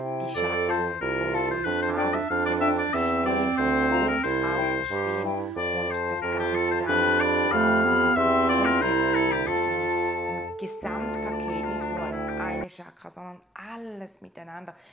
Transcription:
Already playing: bassoon C3
0.02 clarinet E4, flute G5
0.35 bassoon F2, clarinet A4, oboe D5
0.68 french horn F4, oboe C5, flute A5
1.01 bassoon C2, clarinet F4, oboe A#4
1.33 french horn F4, oboe A4, flute A5
1.51 oboe C5
1.64 bassoon F2, clarinet D4, oboe B4
1.82 oboe C5
1.97 french horn D4, oboe D5, flute G5
2.14 oboe E5
2.30 bassoon F2, clarinet D4, oboe F5
2.46 oboe D5
2.61 french horn D4, oboe E5, flute G5
2.78 oboe D5
2.94 bassoon E2, clarinet C4, oboe E5
3.25 french horn C4, oboe D5, flute G5
3.57 bassoon D2, oboe C5
3.91 french horn F4, flute A#5
4.08 oboe A#4
4.24 bassoon C2, clarinet E4, oboe C5
4.58 french horn E4, flute G5
4.91 bassoon G2, clarinet G4
5.24 french horn E4, clarinet E4, flute G5
5.56 bassoon F2, oboe D5
5.89 french horn F4, oboe C5, flute A5
6.22 bassoon F2, clarinet F4, oboe A#4
6.39 oboe G4
6.55 french horn F4, oboe A4, flute A5
6.71 oboe C5
6.87 bassoon F2, clarinet D4, french horn G4, oboe B4, flute B5
7.20 french horn G4, oboe D5, flute B5
7.52 bassoon F2, clarinet A3, oboe F5
7.85 clarinet B3, french horn G4, flute B5
8.16 bassoon E2, clarinet C4, french horn G4, oboe E5, flute C6
8.49 french horn F4, oboe D5
8.65 oboe A#4
8.81 bassoon C2, french horn E4, clarinet E4, oboe C5, flute A#5
9.15 oboe A4
9.32 oboe G4
9.47 bassoon F2, clarinet F4, french horn F4, oboe A4, flute A5
10.15 french horn F4
10.49 french horn A4
10.83 bassoon D2, french horn A3, oboe D4, clarinet F4, flute A5
10.99 oboe F4
11.16 oboe A4
11.32 oboe D5
11.49 oboe A4
11.64 oboe F4
11.80 oboe D4
11.97 oboe F4
12.12 oboe E4, clarinet E4, flute G5
12.28 oboe G4
12.45 oboe A4

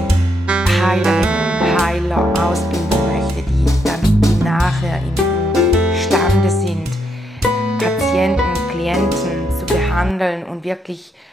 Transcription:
Already playing: upright piano E4 A4
0.09 upright bass F2, kick, ride
0.48 baritone saxophone G3
0.66 upright bass G2, baritone saxophone F3, kick, hi-hat pedal, ride
1.04 baritone saxophone E3, snare, ride
1.22 upright bass D#2, baritone saxophone A3, kick, ride
1.60 upright piano G3 C4 E4 F4 A4
1.78 upright bass D2, kick, hi-hat pedal, ride
2.16 upright piano G3 A#3 C#4 E4 A4
2.35 upright bass E2, kick, ride
2.54 snare
2.73 snare
2.90 upright bass C#2, upright piano G3 A#3 C#4 E4 A4, kick, hi-hat pedal, ride
3.29 ride
3.47 upright bass C2
3.66 snare
3.84 muted upright bass stroke, snare
4.02 upright bass G#1, hi-hat pedal, mid tom
4.22 snare
4.40 muted upright bass stroke, mid tom
4.60 upright bass C2, kick, crash
5.16 upright bass E2, baritone saxophone G3, hollow-body jazz guitar G4, kick, hi-hat pedal, ride
5.54 baritone saxophone F3, upright piano A3 C4 E4 G4, hollow-body jazz guitar F4, snare, ride
5.72 upright bass F2, baritone saxophone A3, hollow-body jazz guitar A4, kick, ride
6.10 baritone saxophone G3, hollow-body jazz guitar G4, snare, ride
6.28 upright bass G2, hi-hat pedal
6.67 ride
6.85 upright bass B2, kick, ride
7.42 upright bass A2, baritone saxophone B3, hollow-body jazz guitar B4, kick, hi-hat pedal, ride
7.80 baritone saxophone A3, hollow-body jazz guitar A4, ride
7.98 upright bass E2, baritone saxophone C#4, hollow-body jazz guitar C#5, kick, snare
8.36 baritone saxophone B3, hollow-body jazz guitar B4, kick
8.55 upright bass D2, kick, hi-hat pedal, ride
8.93 upright piano B3 C#4 E4 G#4, snare
9.11 upright bass C#2, kick, snare, ride
9.49 kick
9.67 upright bass B1, baritone saxophone G#3, hollow-body jazz guitar G#4, kick, hi-hat pedal, ride

